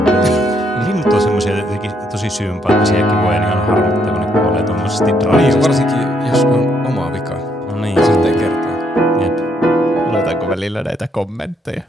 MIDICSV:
0, 0, Header, 1, 2, 480
1, 0, Start_track
1, 0, Key_signature, 4, "minor"
1, 0, Tempo, 659341
1, 36, Time_signature, 4, 2, 24, 8
1, 7675, End_track
2, 0, Start_track
2, 0, Title_t, "Grand piano"
2, 0, Program_c, 0, 0
2, 0, Control_c, 0, 64, 127
2, 42, Note_on_c, 0, 56, 108
2, 45, Control_c, 0, 64, 0
2, 46, Note_on_c, 0, 58, 77
2, 51, Note_on_c, 0, 63, 104
2, 55, Note_on_c, 0, 66, 124
2, 94, Note_on_c, 0, 59, 99
2, 96, Note_off_c, 0, 58, 0
2, 161, Control_c, 0, 64, 127
2, 726, Note_off_c, 0, 56, 0
2, 731, Note_off_c, 0, 63, 0
2, 733, Note_off_c, 0, 66, 0
2, 753, Note_off_c, 0, 59, 0
2, 764, Note_on_c, 0, 56, 82
2, 766, Note_on_c, 0, 59, 74
2, 772, Note_on_c, 0, 63, 75
2, 776, Note_on_c, 0, 68, 92
2, 1677, Note_off_c, 0, 56, 0
2, 1678, Note_off_c, 0, 59, 0
2, 1681, Note_off_c, 0, 63, 0
2, 1683, Note_off_c, 0, 68, 0
2, 1958, Note_on_c, 0, 44, 112
2, 1959, Note_on_c, 0, 57, 97
2, 1964, Note_on_c, 0, 60, 99
2, 1965, Control_c, 0, 64, 0
2, 1966, Note_on_c, 0, 63, 97
2, 1971, Note_on_c, 0, 66, 117
2, 2107, Control_c, 0, 64, 127
2, 2645, Note_off_c, 0, 44, 0
2, 2645, Note_off_c, 0, 57, 0
2, 2647, Note_off_c, 0, 60, 0
2, 2648, Note_off_c, 0, 63, 0
2, 2651, Note_off_c, 0, 66, 0
2, 2678, Note_on_c, 0, 44, 79
2, 2681, Note_on_c, 0, 57, 75
2, 2683, Note_on_c, 0, 60, 76
2, 2686, Note_on_c, 0, 63, 76
2, 2689, Note_on_c, 0, 65, 73
2, 2737, Note_off_c, 0, 65, 0
2, 2738, Note_on_c, 0, 66, 91
2, 3135, Note_off_c, 0, 44, 0
2, 3137, Note_off_c, 0, 57, 0
2, 3138, Note_off_c, 0, 60, 0
2, 3139, Note_off_c, 0, 63, 0
2, 3160, Note_on_c, 0, 44, 85
2, 3163, Note_on_c, 0, 57, 76
2, 3165, Note_off_c, 0, 66, 0
2, 3167, Note_on_c, 0, 60, 76
2, 3170, Note_on_c, 0, 63, 80
2, 3173, Note_on_c, 0, 69, 97
2, 3616, Note_off_c, 0, 44, 0
2, 3618, Note_off_c, 0, 57, 0
2, 3620, Note_off_c, 0, 60, 0
2, 3621, Note_off_c, 0, 63, 0
2, 3623, Note_off_c, 0, 69, 0
2, 3639, Note_on_c, 0, 44, 77
2, 3644, Note_on_c, 0, 57, 75
2, 3646, Note_on_c, 0, 60, 74
2, 3651, Note_on_c, 0, 63, 73
2, 3653, Note_on_c, 0, 69, 83
2, 3867, Note_off_c, 0, 44, 0
2, 3869, Note_off_c, 0, 57, 0
2, 3870, Note_off_c, 0, 60, 0
2, 3871, Note_off_c, 0, 63, 0
2, 3874, Note_off_c, 0, 69, 0
2, 3877, Note_on_c, 0, 49, 108
2, 3879, Note_on_c, 0, 59, 96
2, 3882, Note_on_c, 0, 63, 99
2, 3883, Note_on_c, 0, 64, 96
2, 3885, Note_on_c, 0, 66, 96
2, 3886, Control_c, 0, 64, 0
2, 3891, Note_on_c, 0, 68, 112
2, 4027, Control_c, 0, 64, 127
2, 4564, Note_off_c, 0, 49, 0
2, 4565, Note_off_c, 0, 59, 0
2, 4567, Note_off_c, 0, 63, 0
2, 4567, Note_off_c, 0, 64, 0
2, 4568, Note_off_c, 0, 66, 0
2, 4571, Note_off_c, 0, 68, 0
2, 4602, Note_on_c, 0, 49, 83
2, 4605, Note_on_c, 0, 59, 76
2, 4608, Note_on_c, 0, 63, 76
2, 4610, Note_on_c, 0, 64, 79
2, 4615, Note_on_c, 0, 66, 72
2, 4616, Note_on_c, 0, 71, 92
2, 5516, Note_off_c, 0, 49, 0
2, 5517, Note_off_c, 0, 59, 0
2, 5519, Note_off_c, 0, 63, 0
2, 5520, Note_off_c, 0, 64, 0
2, 5522, Note_off_c, 0, 66, 0
2, 5523, Note_off_c, 0, 71, 0
2, 5797, Note_on_c, 0, 52, 110
2, 5800, Note_on_c, 0, 59, 106
2, 5803, Note_on_c, 0, 62, 96
2, 5805, Control_c, 0, 64, 0
2, 5808, Note_on_c, 0, 65, 97
2, 5812, Note_on_c, 0, 68, 124
2, 5939, Control_c, 0, 64, 127
2, 6484, Note_off_c, 0, 52, 0
2, 6486, Note_off_c, 0, 59, 0
2, 6487, Note_off_c, 0, 62, 0
2, 6490, Note_off_c, 0, 65, 0
2, 6492, Note_off_c, 0, 68, 0
2, 6520, Note_on_c, 0, 52, 87
2, 6522, Note_on_c, 0, 59, 75
2, 6528, Note_on_c, 0, 62, 79
2, 6532, Note_on_c, 0, 65, 77
2, 6533, Note_on_c, 0, 71, 93
2, 6976, Note_off_c, 0, 52, 0
2, 6977, Note_off_c, 0, 59, 0
2, 6980, Note_off_c, 0, 62, 0
2, 6982, Note_off_c, 0, 65, 0
2, 6983, Note_off_c, 0, 71, 0
2, 7001, Note_on_c, 0, 52, 85
2, 7002, Note_on_c, 0, 59, 81
2, 7006, Note_on_c, 0, 62, 84
2, 7010, Note_on_c, 0, 65, 85
2, 7011, Note_on_c, 0, 71, 97
2, 7243, Note_off_c, 0, 65, 0
2, 7243, Note_off_c, 0, 71, 0
2, 7252, Note_on_c, 0, 80, 70
2, 7253, Note_on_c, 0, 74, 57
2, 7377, Note_off_c, 0, 74, 0
2, 7377, Note_off_c, 0, 80, 0
2, 7384, Note_on_c, 0, 76, 76
2, 7388, Note_on_c, 0, 71, 65
2, 7457, Note_off_c, 0, 52, 0
2, 7457, Note_off_c, 0, 59, 0
2, 7459, Note_off_c, 0, 62, 0
2, 7608, Note_off_c, 0, 76, 0
2, 7610, Note_off_c, 0, 71, 0
2, 7626, Note_on_c, 0, 71, 73
2, 7629, Note_on_c, 0, 65, 60
2, 7675, Note_off_c, 0, 65, 0
2, 7675, Note_off_c, 0, 71, 0
2, 7675, End_track
0, 0, End_of_file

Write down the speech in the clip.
Mm. Linnut on semmoisia tosi sympaattisia ja kivoja, niin aina harmittaa, kun ne kuolee tuommoisesti Niin, draagisesti. varsinkin jos on omaa vikaa. No niin, Kahteen sanotaan. kertaan. Jep, Luetaanko välillä näitä kommentteja?